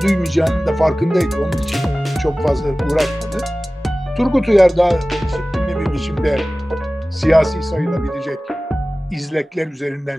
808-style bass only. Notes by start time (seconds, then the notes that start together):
Already playing: C#2
0.26 F2
0.47 C#2
1.00 F3
1.21 C#2
1.53 C#2
1.74 C#3
1.84 C#3
2.16 F#1
2.37 F#2
2.48 F#1
2.58 F#1
2.79 A1
3.64 F1
3.74 A1
3.85 F#1
4.38 A1
4.91 F#1
5.12 G#1
5.22 F#1
5.54 C#2
5.86 C#3
5.96 C#2
6.17 C#2
7.02 F2
7.23 C#2
7.76 F3
7.97 C#2
8.71 F#1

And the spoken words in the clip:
duymayacağının da farkındaydı. Onun için çok fazla uğraşmadı. Turgut Uyar daha disiplinli bir biçimde siyasi sayılabilecek izlekler üzerinden